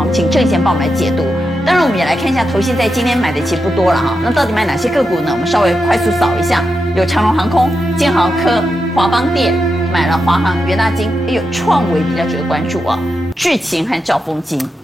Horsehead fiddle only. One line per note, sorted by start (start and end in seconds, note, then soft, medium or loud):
0.06 1.19 C4 medium
1.18 2.31 C#4 loud
2.29 3.41 C4 loud
3.40 4.53 E4 loud
4.51 7.30 F4 medium
7.29 8.95 E4 loud
8.96 10.08 F4 loud
10.07 11.20 C#4 loud
11.18 12.84 C4 loud
12.86 13.32 C4 medium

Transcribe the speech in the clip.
我们请郑贤帮我们来解读。当然，我们也来看一下投信在今天买的其实不多了哈。那到底买哪些个股呢？我们稍微快速扫一下，有长荣航空、建豪科、华邦电，买了华航、元大金，哎呦，创维比较值得关注啊，智勤和兆丰金。